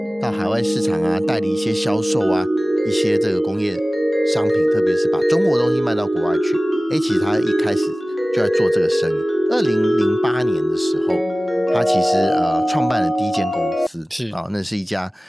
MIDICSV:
0, 0, Header, 1, 2, 480
1, 0, Start_track
1, 0, Tempo, 784314
1, 1352, Tempo, 756620
1, 1353, Time_signature, 6, 3, 24, 8
1, 2792, Tempo, 738007
1, 8898, End_track
2, 0, Start_track
2, 0, Title_t, "Vibraphone"
2, 0, Program_c, 0, 11
2, 0, Note_on_c, 0, 56, 44
2, 0, Note_on_c, 0, 72, 58
2, 26, Control_c, 0, 64, 127
2, 34, Note_on_c, 0, 70, 33
2, 155, Note_on_c, 0, 63, 35
2, 225, Note_off_c, 0, 70, 0
2, 282, Note_on_c, 0, 70, 40
2, 346, Note_off_c, 0, 63, 0
2, 399, Note_on_c, 0, 63, 36
2, 470, Note_off_c, 0, 70, 0
2, 516, Note_on_c, 0, 70, 35
2, 589, Note_off_c, 0, 63, 0
2, 635, Note_on_c, 0, 63, 38
2, 636, Note_off_c, 0, 72, 0
2, 707, Note_off_c, 0, 70, 0
2, 756, Note_on_c, 0, 61, 35
2, 827, Note_off_c, 0, 63, 0
2, 875, Note_off_c, 0, 61, 0
2, 877, Note_on_c, 0, 63, 36
2, 1002, Note_on_c, 0, 70, 34
2, 1068, Note_off_c, 0, 63, 0
2, 1123, Note_on_c, 0, 63, 36
2, 1191, Note_off_c, 0, 70, 0
2, 1241, Note_on_c, 0, 70, 40
2, 1310, Note_off_c, 0, 63, 0
2, 1331, Note_off_c, 0, 56, 0
2, 1351, Note_on_c, 0, 66, 69
2, 1352, Note_on_c, 0, 63, 55
2, 1356, Note_off_c, 0, 70, 0
2, 1364, Control_c, 0, 64, 0
2, 1458, Control_c, 0, 64, 127
2, 1468, Note_on_c, 0, 65, 38
2, 1578, Note_off_c, 0, 65, 0
2, 1584, Note_on_c, 0, 68, 65
2, 1586, Note_on_c, 0, 65, 38
2, 1586, Note_on_c, 0, 70, 43
2, 1593, Note_off_c, 0, 66, 0
2, 1697, Note_off_c, 0, 70, 0
2, 1698, Note_off_c, 0, 65, 0
2, 1706, Note_on_c, 0, 70, 42
2, 1709, Note_off_c, 0, 68, 0
2, 1714, Note_on_c, 0, 72, 71
2, 1828, Note_off_c, 0, 70, 0
2, 1834, Note_off_c, 0, 72, 0
2, 1835, Note_on_c, 0, 70, 74
2, 1836, Note_on_c, 0, 65, 41
2, 1942, Note_off_c, 0, 65, 0
2, 1947, Note_off_c, 0, 70, 0
2, 1950, Note_on_c, 0, 65, 37
2, 1955, Note_on_c, 0, 70, 41
2, 2053, Note_off_c, 0, 63, 0
2, 2061, Note_off_c, 0, 65, 0
2, 2063, Note_off_c, 0, 70, 0
2, 2077, Note_on_c, 0, 63, 53
2, 2086, Control_c, 0, 64, 0
2, 2187, Control_c, 0, 64, 127
2, 2204, Note_on_c, 0, 68, 46
2, 2319, Note_off_c, 0, 68, 0
2, 2327, Note_on_c, 0, 68, 39
2, 2327, Note_on_c, 0, 72, 49
2, 2329, Note_on_c, 0, 73, 77
2, 2430, Note_off_c, 0, 68, 0
2, 2431, Note_off_c, 0, 72, 0
2, 2441, Note_on_c, 0, 72, 42
2, 2443, Note_off_c, 0, 73, 0
2, 2445, Note_on_c, 0, 70, 67
2, 2560, Note_off_c, 0, 70, 0
2, 2560, Note_off_c, 0, 72, 0
2, 2568, Note_on_c, 0, 68, 43
2, 2568, Note_on_c, 0, 72, 80
2, 2682, Note_off_c, 0, 72, 0
2, 2684, Note_off_c, 0, 68, 0
2, 2690, Note_on_c, 0, 72, 45
2, 2691, Note_on_c, 0, 68, 46
2, 2773, Note_off_c, 0, 63, 0
2, 2790, Note_off_c, 0, 68, 0
2, 2790, Note_off_c, 0, 72, 0
2, 2802, Note_on_c, 0, 70, 78
2, 2805, Control_c, 0, 64, 0
2, 2805, Note_on_c, 0, 63, 53
2, 2919, Note_off_c, 0, 70, 0
2, 2923, Note_on_c, 0, 66, 69
2, 2927, Control_c, 0, 64, 127
2, 3036, Note_off_c, 0, 66, 0
2, 3044, Note_on_c, 0, 66, 41
2, 3045, Note_on_c, 0, 68, 80
2, 3149, Note_off_c, 0, 66, 0
2, 3149, Note_off_c, 0, 68, 0
2, 3157, Note_on_c, 0, 68, 44
2, 3272, Note_on_c, 0, 70, 85
2, 3274, Note_on_c, 0, 66, 48
2, 3351, Note_off_c, 0, 68, 0
2, 3392, Note_off_c, 0, 66, 0
2, 3400, Note_on_c, 0, 66, 39
2, 3401, Note_on_c, 0, 68, 50
2, 3506, Note_off_c, 0, 63, 0
2, 3510, Note_off_c, 0, 66, 0
2, 3510, Note_off_c, 0, 68, 0
2, 3519, Note_off_c, 0, 70, 0
2, 3519, Note_on_c, 0, 63, 61
2, 3519, Note_on_c, 0, 68, 80
2, 3535, Control_c, 0, 64, 0
2, 3637, Note_on_c, 0, 66, 49
2, 3656, Control_c, 0, 64, 127
2, 3754, Note_off_c, 0, 66, 0
2, 3760, Note_off_c, 0, 68, 0
2, 3761, Note_on_c, 0, 66, 44
2, 3768, Note_on_c, 0, 68, 45
2, 3873, Note_off_c, 0, 66, 0
2, 3877, Note_off_c, 0, 68, 0
2, 3887, Note_on_c, 0, 68, 46
2, 3890, Note_on_c, 0, 66, 79
2, 3993, Note_off_c, 0, 66, 0
2, 4001, Note_on_c, 0, 66, 51
2, 4003, Note_on_c, 0, 65, 79
2, 4081, Note_off_c, 0, 68, 0
2, 4122, Note_off_c, 0, 66, 0
2, 4127, Note_off_c, 0, 65, 0
2, 4129, Note_on_c, 0, 68, 49
2, 4130, Note_on_c, 0, 66, 48
2, 4135, Note_on_c, 0, 61, 81
2, 4226, Note_off_c, 0, 63, 0
2, 4237, Note_off_c, 0, 68, 0
2, 4238, Note_off_c, 0, 66, 0
2, 4248, Note_off_c, 0, 61, 0
2, 4251, Note_on_c, 0, 64, 81
2, 4256, Note_on_c, 0, 61, 62
2, 4260, Control_c, 0, 64, 0
2, 4348, Control_c, 0, 64, 127
2, 4370, Note_on_c, 0, 63, 46
2, 4489, Note_off_c, 0, 63, 0
2, 4490, Note_off_c, 0, 64, 0
2, 4496, Note_on_c, 0, 63, 46
2, 4497, Note_on_c, 0, 66, 87
2, 4502, Note_on_c, 0, 68, 56
2, 4601, Note_off_c, 0, 63, 0
2, 4604, Note_off_c, 0, 68, 0
2, 4615, Note_on_c, 0, 68, 49
2, 4727, Note_off_c, 0, 68, 0
2, 4732, Note_off_c, 0, 66, 0
2, 4735, Note_on_c, 0, 63, 58
2, 4735, Note_on_c, 0, 68, 92
2, 4843, Note_off_c, 0, 63, 0
2, 4847, Note_off_c, 0, 68, 0
2, 4851, Note_on_c, 0, 63, 46
2, 4855, Note_on_c, 0, 68, 55
2, 4950, Note_off_c, 0, 61, 0
2, 4958, Note_off_c, 0, 63, 0
2, 4960, Note_off_c, 0, 68, 0
2, 4971, Note_on_c, 0, 61, 70
2, 4981, Control_c, 0, 64, 0
2, 5086, Control_c, 0, 64, 127
2, 5086, Note_on_c, 0, 66, 54
2, 5191, Note_off_c, 0, 66, 0
2, 5196, Note_on_c, 0, 71, 88
2, 5199, Note_on_c, 0, 66, 50
2, 5205, Note_on_c, 0, 70, 53
2, 5302, Note_off_c, 0, 70, 0
2, 5310, Note_off_c, 0, 66, 0
2, 5310, Note_on_c, 0, 70, 55
2, 5319, Note_on_c, 0, 68, 75
2, 5321, Note_off_c, 0, 71, 0
2, 5423, Note_off_c, 0, 70, 0
2, 5431, Note_on_c, 0, 66, 57
2, 5431, Note_on_c, 0, 70, 94
2, 5442, Note_off_c, 0, 68, 0
2, 5552, Note_off_c, 0, 66, 0
2, 5555, Note_off_c, 0, 70, 0
2, 5560, Note_on_c, 0, 66, 55
2, 5563, Note_on_c, 0, 70, 57
2, 5664, Note_off_c, 0, 61, 0
2, 5669, Note_off_c, 0, 66, 0
2, 5671, Note_off_c, 0, 70, 0
2, 5678, Note_on_c, 0, 68, 94
2, 5679, Note_on_c, 0, 61, 68
2, 5693, Control_c, 0, 64, 0
2, 5798, Control_c, 0, 64, 127
2, 5801, Note_on_c, 0, 64, 55
2, 5911, Note_off_c, 0, 64, 0
2, 5919, Note_off_c, 0, 68, 0
2, 5919, Note_on_c, 0, 64, 52
2, 5921, Note_on_c, 0, 66, 82
2, 6023, Note_off_c, 0, 66, 0
2, 6027, Note_off_c, 0, 64, 0
2, 6031, Note_on_c, 0, 66, 60
2, 6158, Note_on_c, 0, 64, 60
2, 6160, Note_on_c, 0, 68, 95
2, 6227, Note_off_c, 0, 66, 0
2, 6270, Note_off_c, 0, 64, 0
2, 6278, Note_on_c, 0, 64, 91
2, 6279, Note_off_c, 0, 68, 0
2, 6279, Note_on_c, 0, 66, 58
2, 6374, Note_off_c, 0, 61, 0
2, 6382, Note_off_c, 0, 66, 0
2, 6389, Note_on_c, 0, 66, 95
2, 6392, Note_on_c, 0, 61, 73
2, 6397, Note_off_c, 0, 64, 0
2, 6408, Control_c, 0, 64, 0
2, 6498, Control_c, 0, 64, 127
2, 6500, Note_on_c, 0, 64, 58
2, 6621, Note_off_c, 0, 64, 0
2, 6629, Note_on_c, 0, 64, 57
2, 6629, Note_on_c, 0, 68, 59
2, 6738, Note_off_c, 0, 64, 0
2, 6738, Note_off_c, 0, 68, 0
2, 6748, Note_on_c, 0, 68, 50
2, 6869, Note_on_c, 0, 64, 60
2, 6941, Note_off_c, 0, 68, 0
2, 6980, Note_off_c, 0, 64, 0
2, 6988, Note_on_c, 0, 64, 56
2, 6991, Note_on_c, 0, 68, 59
2, 7087, Note_off_c, 0, 61, 0
2, 7097, Note_off_c, 0, 64, 0
2, 7097, Note_on_c, 0, 54, 74
2, 7099, Note_off_c, 0, 68, 0
2, 7101, Note_on_c, 0, 73, 98
2, 7107, Note_off_c, 0, 66, 0
2, 7124, Control_c, 0, 64, 0
2, 7227, Note_on_c, 0, 65, 51
2, 7247, Control_c, 0, 64, 127
2, 7336, Note_off_c, 0, 65, 0
2, 7344, Note_on_c, 0, 65, 57
2, 7346, Note_on_c, 0, 70, 64
2, 7456, Note_off_c, 0, 65, 0
2, 7457, Note_off_c, 0, 70, 0
2, 7467, Note_off_c, 0, 73, 0
2, 7470, Note_on_c, 0, 61, 58
2, 7478, Note_on_c, 0, 75, 95
2, 7592, Note_on_c, 0, 65, 54
2, 7596, Note_off_c, 0, 75, 0
2, 7596, Note_on_c, 0, 78, 115
2, 7664, Note_off_c, 0, 61, 0
2, 7710, Note_off_c, 0, 65, 0
2, 7715, Note_off_c, 0, 78, 0
2, 7717, Note_on_c, 0, 65, 55
2, 7723, Note_on_c, 0, 70, 63
2, 7729, Note_on_c, 0, 77, 96
2, 7805, Note_off_c, 0, 54, 0
2, 7824, Note_off_c, 0, 65, 0
2, 7827, Note_off_c, 0, 70, 0
2, 7836, Note_on_c, 0, 78, 102
2, 7838, Note_on_c, 0, 63, 76
2, 7841, Note_off_c, 0, 77, 0
2, 7844, Control_c, 0, 64, 0
2, 7939, Note_off_c, 0, 63, 0
2, 7946, Control_c, 0, 64, 127
2, 7947, Note_on_c, 0, 63, 61
2, 8060, Note_off_c, 0, 63, 0
2, 8067, Note_on_c, 0, 63, 55
2, 8072, Note_on_c, 0, 73, 57
2, 8177, Note_off_c, 0, 63, 0
2, 8180, Note_off_c, 0, 73, 0
2, 8189, Note_on_c, 0, 73, 56
2, 8310, Note_on_c, 0, 63, 59
2, 8382, Note_off_c, 0, 73, 0
2, 8426, Note_off_c, 0, 63, 0
2, 8433, Note_on_c, 0, 63, 52
2, 8434, Note_on_c, 0, 73, 58
2, 8541, Note_off_c, 0, 63, 0
2, 8541, Note_off_c, 0, 73, 0
2, 8553, Note_off_c, 0, 78, 0
2, 8557, Note_on_c, 0, 77, 108
2, 8558, Note_on_c, 0, 61, 67
2, 8564, Control_c, 0, 64, 0
2, 8672, Control_c, 0, 64, 127
2, 8673, Note_on_c, 0, 65, 51
2, 8675, Note_off_c, 0, 77, 0
2, 8680, Note_on_c, 0, 73, 93
2, 8794, Note_off_c, 0, 65, 0
2, 8798, Note_off_c, 0, 73, 0
2, 8802, Note_on_c, 0, 65, 48
2, 8802, Note_on_c, 0, 71, 57
2, 8803, Note_on_c, 0, 75, 92
2, 8898, Note_off_c, 0, 61, 0
2, 8898, Note_off_c, 0, 65, 0
2, 8898, Note_off_c, 0, 71, 0
2, 8898, Note_off_c, 0, 75, 0
2, 8898, End_track
0, 0, End_of_file